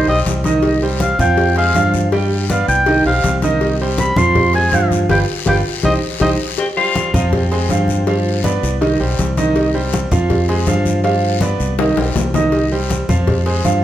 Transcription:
0.07 fingered electric bass B1, grand piano G3 G4 C5, oboe D#5, high conga
0.26 fingered electric bass C2, cowbell, high conga, short guiro
0.44 grand piano D#3 D#4 D#5, cowbell, high conga, short guiro
0.63 cowbell, high conga, long guiro
0.82 grand piano G3 G4 C5, high conga
1.00 oboe F5, cowbell, high conga, short guiro
1.19 fingered electric bass F2, grand piano F3 F4 F5, oboe G5, high conga, low conga, short guiro
1.37 cowbell, high conga, long guiro
1.56 grand piano G#3 G#4 C5, oboe F5, cowbell, high conga
1.75 fingered electric bass G2, grand piano F3 F4 F5, cowbell, high conga, short guiro
1.94 high conga, short guiro
2.12 grand piano G3 G4 G5, cowbell, high conga, long guiro
2.31 high conga
2.49 grand piano B3 B4 D5, oboe F5, cowbell, high conga, short guiro
2.68 fingered electric bass C2, oboe G5, high conga, short guiro
2.86 grand piano D#3 D#4 D#5, cowbell, high conga, long guiro
3.05 fingered electric bass B1, grand piano G3 G4 C5, oboe F5, high conga
3.24 fingered electric bass C2, cowbell, high conga, short guiro
3.42 grand piano D#3 D#4 D#5, cowbell, high conga, short guiro
3.61 cowbell, high conga, long guiro
3.80 grand piano G3 G4 C5, high conga
3.98 oboe B5, cowbell, high conga, short guiro
4.16 fingered electric bass F2, grand piano F3 F4 F5, oboe C6, high conga, low conga, short guiro
4.35 cowbell, high conga, low conga, long guiro
4.54 grand piano G#3 G#4 C5, oboe G#5, cowbell, high conga
4.72 fingered electric bass G2, grand piano F3 F4 F5, cowbell, high conga, short guiro
4.91 high conga, short guiro
5.09 fingered electric bass G1, grand piano F4 G4 B4, oboe G5, cowbell, high conga, long guiro
5.46 fingered electric bass G1, grand piano F4 G4 B4, oboe G5, cowbell, high conga, long guiro
5.83 fingered electric bass C2, grand piano D#4 G4 C5, oboe D#5, cowbell, high conga, long guiro
6.20 fingered electric bass C2, grand piano D#4 G4 C5, oboe D#5, cowbell, high conga, long guiro
6.58 baritone saxophone C4, cowbell, high conga, long guiro
6.77 grand piano G3 G4 C5, baritone saxophone F4, high conga
6.96 cowbell, high conga, short guiro
7.14 fingered electric bass F2, grand piano F3 F4 F5, baritone saxophone D#4, high conga, low conga, short guiro
7.27 baritone saxophone D4
7.33 baritone saxophone C4, cowbell, high conga, low conga, long guiro
7.51 grand piano G#3 G#4 C5, cowbell, high conga
7.69 fingered electric bass G2, grand piano F3 F4 F5, cowbell, high conga, short guiro
7.88 high conga, short guiro
8.07 grand piano F3 F4 F5, cowbell, high conga, long guiro
8.26 high conga
8.44 grand piano B3 B4 D5, cowbell, high conga, short guiro
8.63 fingered electric bass C2, high conga, short guiro
8.81 grand piano D#3 D#4 D#5, cowbell, high conga, long guiro
9.00 fingered electric bass B1, grand piano G3 G4 C5, high conga
9.19 fingered electric bass C2, cowbell, high conga, short guiro
9.37 grand piano D#3 D#4 D#5, cowbell, high conga, short guiro
9.55 cowbell, long guiro
9.74 grand piano G3 G4 C5, high conga
9.93 cowbell, high conga, short guiro
10.11 fingered electric bass F2, grand piano F3 F4 F5, high conga, low conga, short guiro
10.30 cowbell, high conga, low conga, long guiro
10.48 grand piano G#3 G#4 C5, cowbell, high conga
10.67 fingered electric bass G2, grand piano F3 F4 F5, cowbell, high conga, short guiro
10.85 high conga, short guiro
11.04 grand piano F3 F4 F5, cowbell, high conga, long guiro
11.22 high conga
11.41 grand piano B3 B4 D5, cowbell, high conga, short guiro
11.59 fingered electric bass C2, high conga, short guiro
11.78 grand piano D#3 D#4 D#5, cowbell, high bongo, high conga, long guiro
11.97 fingered electric bass B1, grand piano G3 G4 C5, high bongo, high conga
12.15 fingered electric bass C2, cowbell, low bongo, high conga, short guiro
12.34 grand piano D#3 D#4 D#5, cowbell, low bongo, high conga, short guiro
12.52 cowbell, high conga, long guiro
12.72 grand piano G3 G4 C5, high conga
12.90 cowbell, high conga, short guiro
13.09 fingered electric bass F2, grand piano F3 F4 F5, high conga, low conga, short guiro
13.27 cowbell, high conga, low conga, long guiro
13.46 grand piano G#3 G#4 C5, cowbell, high conga
13.65 fingered electric bass G2, grand piano F3 F4 F5, cowbell, high conga, short guiro

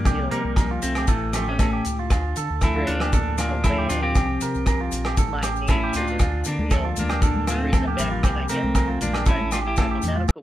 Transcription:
Already playing: clean electric guitar F3 G3 A#3
0.05 sub bass C2, clean electric guitar C3 G4, kick, cross-stick, low agogo, maracas
0.31 sub bass C3, clean electric guitar G3 A#3 G4 A#4, closed hi-hat
0.45 sub bass C2
0.56 clean electric guitar F3 A#4, kick, cross-stick, low agogo, maracas
0.71 clean electric guitar F4
0.82 sub bass C2, clean electric guitar A3 C4 F4, closed hi-hat, maracas
0.95 clean electric guitar G4, cross-stick, low agogo, maracas
1.07 sub bass A1, clean electric guitar A2 E3 A3 A4, kick, maracas
1.33 clean electric guitar F3 A3 G4, cross-stick, closed hi-hat, low agogo, maracas
1.48 clean electric guitar A3 C#4
1.59 clean electric guitar A3 A4, kick, cross-stick, low agogo, maracas
1.73 clean electric guitar G4
1.85 sub bass C#2, clean electric guitar E4, closed hi-hat, maracas
1.99 clean electric guitar F4
2.10 sub bass D2, clean electric guitar D3 F4, kick, cross-stick, low agogo, maracas
2.36 sub bass D3, clean electric guitar A4, closed hi-hat, maracas
2.50 sub bass D2
2.61 clean electric guitar F3 A3 E4 A4, kick, cross-stick, low agogo, maracas
2.76 clean electric guitar F4
2.87 sub bass D2, clean electric guitar A#3 D4 E4, closed hi-hat
3.00 clean electric guitar G4, cross-stick, low agogo, maracas
3.13 clean electric guitar A2 D4 A4, kick, maracas
3.38 clean electric guitar A#3 D4 E4 F4, cross-stick, closed hi-hat, low agogo, maracas
3.64 clean electric guitar F3 A3 E4 A4, kick, cross-stick, low agogo, maracas
3.78 clean electric guitar G4
3.89 sub bass D2, clean electric guitar D4 F4, closed hi-hat, maracas
4.03 clean electric guitar C4 F4 G4
4.15 sub bass C2, clean electric guitar C3 G4, kick, cross-stick, low agogo, maracas
4.41 sub bass C3, clean electric guitar F4 A#4, closed hi-hat, maracas
4.55 sub bass C2, maracas
4.66 clean electric guitar F3 A#4, kick, cross-stick, low agogo, maracas
4.81 clean electric guitar F4
4.92 sub bass A#1, clean electric guitar F4, closed hi-hat, maracas
5.05 clean electric guitar G4, cross-stick, low agogo
5.17 sub bass A1, clean electric guitar A2 A4, kick, maracas
5.43 clean electric guitar C#4 G4, cross-stick, closed hi-hat, low agogo, maracas
5.56 maracas
5.68 clean electric guitar A3 C#4 E4 A4, kick, cross-stick, low agogo, maracas
5.84 clean electric guitar G4
5.93 sub bass C#2, clean electric guitar C#4 D4 F4, closed hi-hat, maracas
6.07 clean electric guitar F4, maracas
6.19 sub bass D2, clean electric guitar D3 F4, kick, cross-stick, low agogo, maracas
6.44 sub bass D3, clean electric guitar A#3 D4 A4, muted clean electric guitar stroke, closed hi-hat, maracas
6.59 sub bass D2, high conga
6.70 clean electric guitar F3 A4, kick, cross-stick, low agogo, maracas
6.85 clean electric guitar F4
6.96 sub bass D2, clean electric guitar A#3 D4 F4, closed hi-hat, high conga, low conga, maracas
7.09 clean electric guitar G4, cross-stick, low agogo, maracas
7.21 clean electric guitar A2 D4 A4, kick, maracas
7.36 high conga
7.47 clean electric guitar A3 C4 F4, cross-stick, closed hi-hat, low agogo, maracas
7.73 clean electric guitar F3 A4, kick, cross-stick, low agogo, maracas
7.88 clean electric guitar G4
7.98 sub bass A1, clean electric guitar G3 A#3, closed hi-hat, low conga, maracas
8.11 clean electric guitar F4
8.23 sub bass C2, clean electric guitar C3 F3 F4 G4, kick, cross-stick, low agogo, maracas
8.49 sub bass C3, clean electric guitar A3 C4 A#4, closed hi-hat, maracas
8.64 sub bass C2, high conga
8.75 clean electric guitar F3 A#4, kick, cross-stick, low agogo, maracas
8.88 clean electric guitar F4
9.01 sub bass A#1, clean electric guitar A#3 D4 F4, closed hi-hat, high conga, low conga, maracas
9.13 clean electric guitar G4, cross-stick, low agogo, maracas
9.26 sub bass A1, clean electric guitar A2 C#4 E4 A4, kick, maracas
9.41 high conga
9.51 clean electric guitar D4 F4 G4, cross-stick, closed hi-hat, low agogo, maracas
9.65 clean electric guitar E4 G4
9.76 clean electric guitar A3 A4, kick, cross-stick, low agogo, maracas
9.91 clean electric guitar G4
10.02 sub bass E2, clean electric guitar E4, closed hi-hat, low conga, maracas
10.15 clean electric guitar F4, high conga

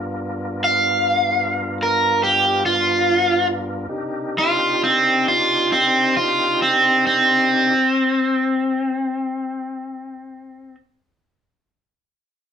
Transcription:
Already playing: tonewheel organ G2 B3 D4 F4 A#4
0.64 overdriven electric guitar F5
1.83 overdriven electric guitar A#4
2.23 overdriven electric guitar G4
2.66 overdriven electric guitar F4
3.89 tonewheel organ C3 D4 D#4 G4 A#4
4.38 overdriven electric guitar F4
4.84 overdriven electric guitar C4
5.28 overdriven electric guitar F4
5.72 overdriven electric guitar C4
6.17 overdriven electric guitar F4
6.62 overdriven electric guitar C4
7.07 overdriven electric guitar C4

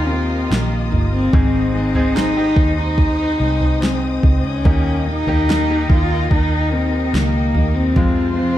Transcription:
Already playing: fingered electric bass D#2, grand piano A#2 A#3 D#4 F4 G4 A#4, steel-string acoustic guitar D#3, cello section F4, string section A#4 D#5 G5 D#6
0.04 cello C#4, steel-string acoustic guitar G4
0.09 steel-string acoustic guitar A#3 D#4, cello C4
0.49 fingered electric bass A#1, steel-string acoustic guitar D#3 A#3 D#4 G4, cello A#3, snare
0.91 fingered electric bass G1, steel-string acoustic guitar A#3 D#4 G4, floor tom
1.11 cello C4
1.33 fingered electric bass G#1, steel-string acoustic guitar G#2 D#3 G#3 C4 D#4 G#4, grand piano G#2 D#3 C4 D#4 G#4, cello section D#4, string section C5, kick, floor tom
1.74 steel-string acoustic guitar G#3 C4 D#4 G#4, cello C4
1.95 grand piano C4 D#4 G#4, floor tom
2.14 steel-string acoustic guitar G#3 C4 D#4 G#4, cello D#4, snare
2.36 grand piano C4 D#4 G4
2.56 fingered electric bass D#2, kick, floor tom
2.76 cello D#4
2.98 kick, floor tom
3.38 fingered electric bass C2, steel-string acoustic guitar G#3 C4 D#4 G#4
3.60 floor tom
3.80 steel-string acoustic guitar G#3 C4 D#4 G#4, cello C4, snare
4.22 fingered electric bass C#2, steel-string acoustic guitar G#3 C4 D#4 G#4, kick, floor tom
4.43 cello C#4, floor tom
4.63 fingered electric bass D#2, grand piano A#2 A#3 D#4 G4, steel-string acoustic guitar D#3 A#3 D#4 G4, cello section D#4, string section A#4 G5, kick, floor tom
5.06 steel-string acoustic guitar A#3 D#4 G4, cello D#4
5.27 fingered electric bass D#2, grand piano A#3 D#4 G4, floor tom
5.47 steel-string acoustic guitar D#3 A#3 D#4 G4, snare
5.70 grand piano A#3 D#4 G4
5.89 fingered electric bass D#2, cello F4, kick, floor tom
6.31 fingered electric bass D#2, cello D#4, kick, floor tom
6.71 steel-string acoustic guitar A#3 D#4 G4, cello C4
7.13 fingered electric bass C#2, steel-string acoustic guitar D#3 A#3 D#4 G4, cello A#3, snare
7.55 fingered electric bass D#2, steel-string acoustic guitar A#3 D#4 G4, floor tom
7.74 cello C4
7.96 steel-string acoustic guitar F2 C3 F3 G#3 C4 F4, fingered electric bass F2, grand piano C3 G#3 C4 F4, string section G#3 C5 F5 C6, cello section F4, kick, floor tom
8.34 cello C4, steel-string acoustic guitar F4
8.38 steel-string acoustic guitar F3 G#3 C4

